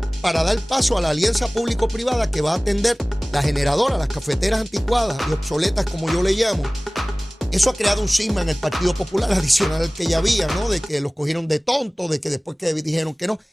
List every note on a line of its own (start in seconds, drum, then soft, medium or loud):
0.03 cross-stick medium
0.03 closed hi-hat medium
0.13 open hi-hat loud
0.25 closed hi-hat medium
0.35 kick loud
0.35 closed hi-hat medium
0.47 closed hi-hat medium
0.57 cross-stick medium
0.57 open hi-hat loud
0.69 closed hi-hat medium
0.79 kick loud
0.79 closed hi-hat medium
0.91 closed hi-hat medium
1.01 open hi-hat medium
1.13 closed hi-hat medium
1.23 kick loud
1.23 closed hi-hat medium
1.35 cross-stick medium
1.35 closed hi-hat medium
1.46 open hi-hat loud
1.57 cross-stick medium
1.57 closed hi-hat medium
1.68 kick loud
1.68 closed hi-hat medium
1.79 cross-stick medium
1.79 closed hi-hat medium
1.90 open hi-hat loud
2.01 closed hi-hat medium
2.12 kick loud
2.12 closed hi-hat medium
2.23 closed hi-hat medium
2.34 cross-stick medium
2.34 open hi-hat loud
2.45 closed hi-hat medium
2.56 kick loud
2.56 closed hi-hat medium
2.67 closed hi-hat medium
2.78 open hi-hat loud
2.89 closed hi-hat medium
3.00 kick loud
3.00 closed hi-hat medium
3.12 cross-stick medium
3.12 closed hi-hat medium
3.22 kick medium
3.22 open hi-hat loud
3.34 cross-stick loud
3.34 closed hi-hat medium
3.44 kick loud
3.44 closed hi-hat medium
3.56 cross-stick medium
3.56 closed hi-hat medium
3.66 open hi-hat loud
3.78 closed hi-hat medium
3.88 kick loud
3.88 closed hi-hat medium
4.00 closed hi-hat soft
4.10 cross-stick medium
4.10 open hi-hat loud
4.22 closed hi-hat medium
4.32 kick loud
4.32 closed hi-hat medium
4.44 closed hi-hat soft
4.54 open hi-hat medium
4.66 closed hi-hat medium
4.76 kick loud
4.76 closed hi-hat medium
4.88 cross-stick loud
4.88 closed hi-hat soft
4.98 closed hi-hat medium
4.98 open hi-hat loud
5.10 cross-stick loud
5.10 closed hi-hat medium
5.20 kick loud
5.20 snare loud
5.20 clap loud
5.20 closed hi-hat medium
5.32 cross-stick medium
5.32 closed hi-hat soft
5.42 closed hi-hat medium
5.42 open hi-hat loud
5.54 snare soft
5.54 closed hi-hat medium
5.64 kick loud
5.64 closed hi-hat medium
5.76 closed hi-hat soft
5.87 cross-stick medium
5.87 snare soft
5.87 closed hi-hat medium
5.87 open hi-hat loud
5.98 closed hi-hat medium
6.09 kick loud
6.09 snare loud
6.09 clap loud
6.09 closed hi-hat medium
6.20 closed hi-hat soft
6.31 closed hi-hat medium
6.31 open hi-hat medium
6.42 snare soft
6.42 closed hi-hat medium
6.53 kick loud
6.53 closed hi-hat medium
6.64 cross-stick loud
6.64 clap soft
6.64 closed hi-hat medium
6.75 snare soft
6.75 closed hi-hat medium
6.75 open hi-hat loud
6.86 cross-stick loud
6.86 snare medium
6.86 closed hi-hat medium
6.97 kick loud
6.97 snare loud
6.97 clap loud
6.97 closed hi-hat medium
7.08 cross-stick loud
7.08 snare medium
7.08 closed hi-hat soft
7.19 closed hi-hat medium
7.19 open hi-hat loud
7.31 closed hi-hat medium
7.41 kick loud
7.41 closed hi-hat loud
7.41 closed hi-hat medium
7.53 closed hi-hat soft
7.62 cross-stick medium
7.62 closed hi-hat medium
7.62 open hi-hat loud
7.75 closed hi-hat soft
7.84 kick loud
7.84 snare loud
7.84 clap loud
7.84 closed hi-hat medium
7.97 snare medium
7.97 closed hi-hat soft
8.07 closed hi-hat medium
8.07 open hi-hat medium
8.18 snare medium
8.18 closed hi-hat medium
8.29 kick loud
8.29 closed hi-hat medium
8.41 cross-stick loud
8.41 closed hi-hat medium
8.41 closed hi-hat soft
8.51 closed hi-hat medium
8.51 open hi-hat loud
8.63 cross-stick medium
8.63 closed hi-hat medium
8.73 kick loud
8.73 snare loud
8.73 clap loud
8.73 closed hi-hat medium
8.85 cross-stick medium
8.85 closed hi-hat soft
8.85 closed hi-hat medium
8.95 closed hi-hat medium
8.95 open hi-hat medium
9.07 snare soft
9.07 closed hi-hat medium
9.18 kick loud
9.18 closed hi-hat medium
9.29 closed hi-hat medium
9.39 cross-stick medium
9.39 snare soft
9.39 closed hi-hat medium
9.39 open hi-hat loud
9.51 closed hi-hat medium
9.61 kick loud
9.61 snare loud
9.61 clap loud
9.61 closed hi-hat medium
9.73 closed hi-hat soft
9.84 closed hi-hat medium
9.84 open hi-hat medium
9.95 snare soft
9.95 closed hi-hat medium
10.06 kick loud
10.06 closed hi-hat medium
10.17 cross-stick medium
10.17 clap soft
10.17 closed hi-hat medium
10.28 kick medium
10.28 snare soft
10.28 closed hi-hat medium
10.28 open hi-hat loud
10.39 cross-stick medium
10.39 snare medium
10.39 closed hi-hat medium
10.50 kick loud
10.50 snare loud
10.50 clap loud
10.50 closed hi-hat medium
10.50 closed hi-hat loud
10.61 cross-stick medium
10.61 snare medium
10.61 closed hi-hat soft
10.72 closed hi-hat medium
10.72 open hi-hat medium
10.84 cross-stick medium
10.84 closed hi-hat medium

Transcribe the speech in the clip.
para dar paso a la alianza público-privada que va a atender la generadora, las cafeteras anticuadas y obsoletas, como yo le llamo. Eso ha creado un cisma en el Partido Popular, adicional al que ya había, ¿no? De que los cogieron de tonto, de que después que dijeron que no.